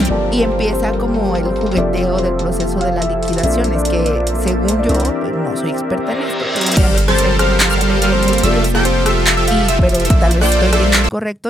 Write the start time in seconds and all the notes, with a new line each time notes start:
Already playing: E3 C4 D4 A#4
0.05 F3, closed hi-hat
0.09 G1 G3 A#3 C4 F4 G4 A4 A#4 C5 D5 F5 A5, closed hi-hat, crash
0.31 closed hi-hat
0.41 C5
0.52 closed hi-hat
0.73 C5, closed hi-hat
0.93 closed hi-hat
1.14 closed hi-hat
1.35 closed hi-hat
1.45 C5
1.56 closed hi-hat
1.61 closed hi-hat
1.66 closed hi-hat
1.71 F3, closed hi-hat
1.76 F1 F3 C4 F4 G4 A4 D5 E5, closed hi-hat
1.98 closed hi-hat
2.18 C5, closed hi-hat
2.39 closed hi-hat
2.60 closed hi-hat
2.81 F5, closed hi-hat
3.02 E5, closed hi-hat
3.23 closed hi-hat
3.28 closed hi-hat
3.33 closed hi-hat
3.38 closed hi-hat
3.43 A#1 A#3 C4 D4 F4 A4 C5 D5 E5, closed hi-hat
3.64 closed hi-hat
3.75 D5
3.85 closed hi-hat
4.06 D5, closed hi-hat
4.27 closed hi-hat
4.48 closed hi-hat
4.68 closed hi-hat
4.79 D5
4.87 C2 E3 C4 D4 G4 A#4 D5 E5, closed hi-hat
4.91 A#4, closed hi-hat
5.00 closed hi-hat
5.05 closed hi-hat
5.93 reverse cymbal
6.56 closed hi-hat
6.61 closed hi-hat
6.66 closed hi-hat
6.72 closed hi-hat
6.77 G1 G3 A#3 F4 G4 A4 A#4 C5 D5 F5 F6, kick, closed hi-hat, crash, impact
6.98 closed hi-hat
7.08 G3 G4 A4 A#4 C5 A5 A6, cross-stick
7.18 closed hi-hat
7.39 G3 G4 A4 A#4 C5 F5 F6, cross-stick, closed hi-hat
7.60 clap, closed hi-hat
7.71 G3 G4 A4 A#4 C5 F5 F6
7.81 closed hi-hat
8.02 G3 G4 A4 A#4 C5 F5 F6, closed hi-hat
8.12 C5
8.23 closed hi-hat
8.28 closed hi-hat
8.33 closed hi-hat
8.38 closed hi-hat
8.43 F1 F3 F4 G4 A4 D5 E5 E6, closed hi-hat
8.64 closed hi-hat
8.75 F3 F4 G4 A4 G5 G6, cross-stick
8.85 C5, closed hi-hat
9.06 F3 F4 G4 A4 E5 E6, cross-stick, closed hi-hat
9.27 clap, closed hi-hat
9.37 F3 F4 G4 A4 E5 E6
9.48 F5, closed hi-hat
9.68 F3 F4 G4 A4 E5 E6, closed hi-hat
9.79 kick
9.89 closed hi-hat
9.94 closed hi-hat
10.00 closed hi-hat
10.05 closed hi-hat
10.10 A#1 A3 A#3 D4 F4 A4 C5 D5 E5 E6, kick, closed hi-hat
10.31 closed hi-hat
10.41 A#3 F4 A4 C5 D5 G5 G6, cross-stick
10.52 closed hi-hat
10.73 A#3 F4 A4 C5 D5 E5 E6, cross-stick, closed hi-hat
10.93 clap, closed hi-hat
11.04 A#3 F4 A4 C5 D5 E5 E6